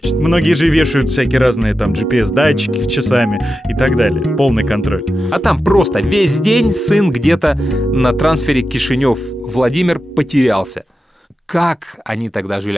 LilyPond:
<<
  \new Staff \with { instrumentName = "Tine electric piano" } { \time 4/4 \key gis \dorian \tempo 4 = 125 << { r1 | r2 r8 gis''8 fis''8 eis''8 | r1 | r1 |
r1 | r1 | } \\ { <b cis' fis' ais'>4~ <b cis' fis' ais'>16 r16 <b cis' fis' gis'>4.~ <b cis' fis' gis'>16 r8 <b cis' fis' ais'>16 | <b cis' fis' ais'>4~ <b cis' fis' ais'>16 r16 <b cis' fis' ais'>4.~ <b cis' fis' ais'>16 r8 <b cis' fis' gis'>16 | <cis' eis' fis' gis'>4~ <cis' eis' fis' gis'>16 r16 <cis' eis' fis' ais'>4.~ <cis' eis' fis' ais'>16 r8 <cis' eis' fis' gis'>16 | <cis' eis' fis' ais'>4~ <cis' eis' fis' ais'>16 r16 <cis' eis' fis' ais'>4.~ <cis' eis' fis' ais'>16 r8 <cis' eis' fis' ais'>16 |
<b cis' fis' ais'>1~ | <b cis' fis' ais'>1 | } >> }
  \new Staff \with { instrumentName = "Fretless electric bass" } { \clef bass \time 4/4 \key gis \dorian gis,,8. gis,16 r16 fis,,8 r16 fis,,16 r16 b,,8 r16 gis,,8 dis,16 | r8 gis,,16 r16 gis,8. gis,,16 r16 gis,16 r8 b,,16 r16 fis,,8 | dis,8. dis16 r16 cis,8 r16 cis,16 r16 fis,8 r16 dis,8 ais,,16 | r8 dis,16 r16 dis8. dis,16 r16 dis16 r8 fis,16 r16 cis,8 |
gis,,1~ | gis,,1 | }
>>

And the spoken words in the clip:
многие же вешают всякие разные там GPS-датчики часами и так далее. Полный контроль. А там просто весь день сын где-то на трансфере Кишинев-Владимир потерялся. Как они тогда жили?